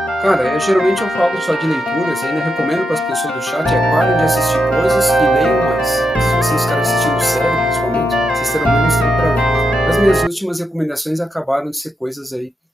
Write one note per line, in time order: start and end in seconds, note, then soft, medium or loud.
0.00 1.11 D#2 medium
0.00 0.44 A#3 medium
0.00 0.25 G4 medium
0.07 1.51 D4 medium
0.07 0.45 F5 medium
0.26 0.61 G4 medium
0.44 0.79 A#3 medium
0.44 0.81 D#5 medium
0.61 0.97 G4 medium
0.79 1.85 A#3 medium
0.79 1.00 C5 medium
0.97 2.39 G4 medium
0.97 3.11 A#4 medium
1.15 2.22 C4 medium
1.33 1.68 A#4 medium
1.51 3.19 D4 medium
1.69 2.96 A#4 medium
1.86 2.57 A#3 medium
2.04 2.40 F4 medium
2.22 3.28 C4 medium
2.40 2.76 F4 medium
2.58 2.93 A#3 soft
2.77 3.11 F4 medium
2.94 3.65 A#3 medium
3.11 4.62 F4 soft
3.11 3.31 G5 medium
3.29 4.36 C4 medium
3.29 3.67 F5 medium
3.47 4.54 G4 medium
3.64 6.11 A#1 medium
3.64 10.27 C3 medium
3.64 10.27 A#3 medium
3.64 4.01 A#3 medium
3.64 6.12 D#4 medium
3.64 6.11 C5 loud
3.64 4.02 A5 medium
3.83 5.10 A#4 medium
4.01 5.08 A#3 medium
4.01 4.35 G5 medium
4.19 5.81 D#4 medium
4.36 4.72 C4 medium
4.36 4.70 D#5 medium
4.55 4.90 G4 medium
4.71 5.79 C4 medium
4.71 5.05 F5 medium
4.90 5.26 G4 medium
5.08 5.43 A#3 medium
5.08 5.46 G5 medium
5.27 5.61 G4 medium
5.44 6.85 A#3 medium
5.44 5.80 D#5 medium
5.62 5.97 G4 medium
5.78 6.15 C4 medium
5.78 6.17 D5 medium
5.97 7.39 G4 medium
6.15 8.61 A#1 medium
6.15 6.50 C4 medium
6.15 8.63 F4 medium
6.15 8.35 A4 medium
6.15 6.43 C5 medium
6.33 6.68 F4 medium
6.42 6.68 D#5 medium
6.50 7.22 C4 medium
6.68 7.04 F4 medium
6.68 6.85 D5 medium
6.86 7.57 A#3 medium
6.86 7.23 D5 medium
7.04 7.40 F4 medium
7.21 8.29 C4 medium
7.21 7.39 C5 medium
7.40 7.75 F4 medium
7.40 7.82 C5 medium
7.58 7.94 A#3 medium
7.76 8.12 F4 medium
7.94 8.65 A#3 medium
8.12 9.63 F4 medium
8.12 8.30 D5 medium
8.29 9.36 C4 medium
8.29 8.65 C5 medium
8.48 9.54 G4 medium
8.65 10.27 A#1 medium
8.65 9.01 A#3 medium
8.65 10.27 G#4 medium
8.65 9.03 F5 medium
8.84 10.11 A#4 medium
9.01 10.27 A#3 medium
9.01 9.37 D#5 medium
9.18 10.27 D#4 medium
9.37 9.72 C4 medium
9.37 9.74 C5 medium
9.55 9.97 G4 medium
9.73 10.08 C4 medium
9.73 10.10 D5 medium
9.91 10.27 G#4 medium
10.08 10.27 C4 medium
10.08 10.27 D#5 medium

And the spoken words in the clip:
Cara, eu, geralmente eu falo só de leituras e ainda recomendo para as pessoas do chat é parem de assistir coisas e leiam mais. Se vocês ficarem assistindo série, principalmente, vocês terão menos tempo para ler. Mas minhas últimas recomendações acabaram de ser coisas aí